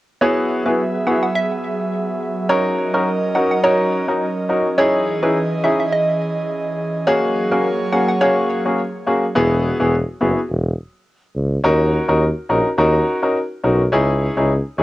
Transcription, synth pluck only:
0.21 C#5
0.65 B4
1.07 F#5
1.23 F#5
1.35 E5
2.50 C#5
2.94 A#4
3.35 F#5
3.51 F#5
3.64 C#5
4.78 C#5
5.23 B4
5.64 E5
5.80 E5
5.92 D#5
7.07 C#5
7.51 A#4
7.93 F#5
8.08 F#5
8.21 C#5

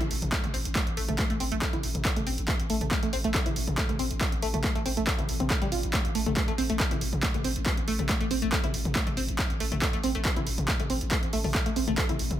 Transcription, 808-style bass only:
0.00 A1
0.10 A1
0.22 A1
0.43 A1
0.54 A1
0.65 A1
0.87 A1
0.97 A1
1.08 A1
1.30 A1
1.40 A1
1.52 A1
1.73 A1
1.83 A1
1.95 A1
2.16 A1
2.26 A1
2.38 A1
2.59 A1
2.70 A1
2.81 A1
3.03 A1
3.13 A1
3.24 A1
3.46 A1
3.56 A1
3.67 A1
3.89 A1
3.99 A1
4.11 A1
4.32 A1
4.42 A1
4.54 A1
4.75 A1
4.86 A1
4.97 A1
5.19 A1
5.29 A1
5.40 A1
5.62 A1
5.72 A1
5.83 A1
6.05 A1
6.15 A1
6.26 A1
6.48 A1
6.58 A1
6.70 A1
6.91 A1
7.01 A1
7.13 A1
7.34 A1
7.45 A1
7.56 A1
7.78 A1
7.88 A1
7.99 A1
8.21 A1
8.31 A1
8.42 A1
8.64 A1
8.74 A1
8.85 A1
9.07 A1
9.17 A1
9.29 A1
9.50 A1
9.60 A1
9.72 A1
9.93 A1
10.03 A1
10.15 A1
10.36 A1
10.47 A1
10.58 A1
10.79 A1
10.90 A1
11.01 A1
11.23 A1
11.33 A1
11.44 A1
11.66 A1
11.76 A1
11.87 A1
12.09 A1
12.19 A1
12.30 A1

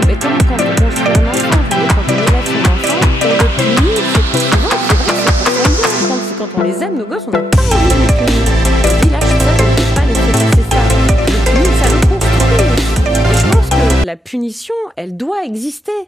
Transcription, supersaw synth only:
0.21 C4 F4 G4 A4 E5
0.40 F4 E5
0.59 C4 F4 G4 A4 E5
0.77 F4 G4 A4 E5
0.96 C4 F4 G4 A4 G5
1.24 C4 F4 G4 A4 F5
1.43 C4 F4 G4 A4 F5
1.71 C4 E4 G4 B4 E5
2.09 C4 E4 G4 B4 E5
2.27 E4
2.46 C4 E4 G4 B4 A5
2.84 C4 E4 G4 B4 E5
3.02 C4 E4 E5
3.21 C4 E4 G4 B4 E5
3.59 C4 E4 G4 B4 E5
3.77 C4 E4 B4 E5
3.96 C4 E4 G4 B4 A5
4.34 C4 E4 G4 B4 E5
4.52 B3
4.71 B3 F4 G4 A4 E5
5.09 B3 F4 G4 A4 E5
5.46 B3 F4 G4 A4 G5
5.65 B3 G4 A4 E5
5.84 B3 F4 G4 A4 E5
7.52 C4 E4 G4 A4 E5
7.71 C4 E4 G4 A4 E5
7.90 C4 E4 G4 A4 E5
8.09 C4 E4 G4 A4 E5
8.27 C4 E4 G4 A4 E5
8.46 C4 E4 G4 A4 A5
8.65 C4 E4 G4 A4 E5
8.84 C4 E4 G4 A4 E5
9.21 C4 E4 G4 A4 E5
9.40 C4 E4 G4 A4 E5
9.59 C4 E4 G4 A4 E5
9.77 C4 E4 G4 A4 E5
9.96 C4 E4 G4 A4 A5
10.15 C4 E4 G4 A4 E5
10.34 C4 E4 G4 A4 E5
10.52 C4 G4
10.71 C4 F4 G4 A4 E5
10.90 C4 F4 G4 A4 E5
11.09 C4 F4 G4 A4 E5
11.27 C4 F4 G4 A4 E5
11.46 C4 F4 G4 A4 G5
11.65 C4 F4 G4 A4 E5
11.84 C4 F4 G4 A4 E5
12.21 C4 F4 G4 A4 E5
12.40 C4 F4 G4 A4 E5
12.59 C4 F4 G4 A4 E5
12.77 C4 F4 G4 A4 E5
12.96 C4 F4 G4 A4 G5
13.24 C4 F4 G4 A4 F5
13.43 C4 F4 G4 A4 F5
13.52 C4 E4 G4 B4 E5
13.71 C4 E4 G4 B4 E5
13.90 C4 E4 G4 B4 E5

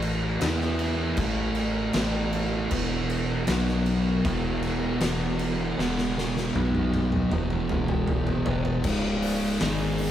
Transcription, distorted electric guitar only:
Already playing: A2 E3 A3
0.41 E3 B3 E4
1.18 A2 E3 A3
1.94 A2 E3 A3
2.71 E2 B2 E3
3.48 B2 F#3 B3
4.25 E2 B2 E3
5.01 E2 B2 E3
5.78 E2 B2 E3
6.55 B2 F#3 B3
7.31 E2 B2 E3
8.46 E2 B2 E3
8.85 C#2 G#2 C#3
9.61 G#2 D#3 G#3

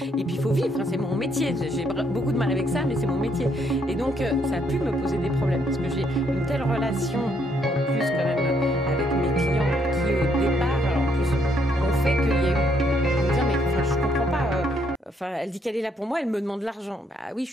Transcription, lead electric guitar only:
7.63 C#5
8.00 D#5
8.38 C#5
8.62 C#5
8.99 G#4
9.36 A#4
9.60 C5
10.56 A#4
12.06 A#4
12.31 C5
12.55 C#5
13.04 C5
13.29 G#4

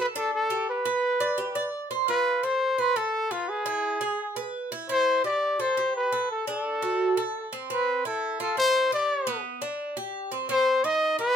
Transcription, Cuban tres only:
0.00 A4
0.16 D4
0.50 G4
0.85 B4
1.20 D5
1.38 G4
1.55 D5
1.91 C5
2.08 F4
2.43 A4
2.78 C5
2.96 A4
3.31 B4
3.66 E4
4.01 G#4
4.36 B4
4.72 E4
4.89 E4
5.24 G4
5.60 A4
5.77 G4
6.12 A4
6.47 D4
6.82 F#4
7.17 A4
7.53 C4
7.70 C4
8.05 E4
8.40 F4
8.57 E4
8.92 G4
9.27 B3
9.62 D4
9.97 G4
10.32 C4
10.49 C4
10.84 D#4
11.19 G4

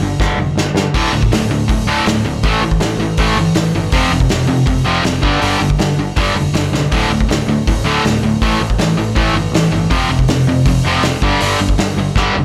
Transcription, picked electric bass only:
0.01 G1
0.19 G1
0.38 F1
0.56 G1
0.75 G2
0.94 D1
1.13 D1
1.31 D1
1.50 D2
1.69 D1
1.87 D1
2.07 D1
2.23 D1
2.43 A1
2.61 A1
2.80 A2
2.97 A1
3.19 A1
3.35 G1
3.56 A1
3.74 G1
3.92 F1
4.11 F1
4.31 F1
4.49 F2
4.67 F1
4.86 F1
5.05 F1
5.23 G1
5.42 G1
5.61 G1
5.80 G2
5.98 G1
6.17 G1
6.35 F1
6.54 G1
6.72 C2
6.92 D1
7.10 D1
7.28 D1
7.47 D2
7.67 D1
7.85 D1
8.05 D1
8.23 D1
8.42 A1
8.61 A1
8.79 A2
8.98 A1
9.16 A1
9.34 G1
9.52 A1
9.72 G1
9.90 F1
10.09 F1
10.29 F1
10.47 F2
10.65 F1
10.85 F1
11.03 F1
11.22 G1
11.42 G1
11.60 G1
11.79 G2
11.97 G1
12.16 G1
12.36 F1

